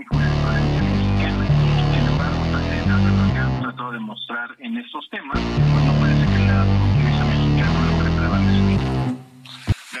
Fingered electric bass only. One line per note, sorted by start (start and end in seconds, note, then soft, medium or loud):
0.13 0.77 D1 loud
0.80 1.45 G1 medium
1.48 2.13 D1 medium
2.17 2.81 E1 medium
2.85 3.27 G1 medium
3.30 3.52 C2 medium
5.34 5.57 A#1 medium
5.58 6.23 D1 medium
6.26 6.91 G1 medium
6.95 7.60 D1 medium
7.64 8.28 E1 medium
8.32 8.74 G1 medium
8.77 8.99 C2 medium
9.69 9.72 A1 medium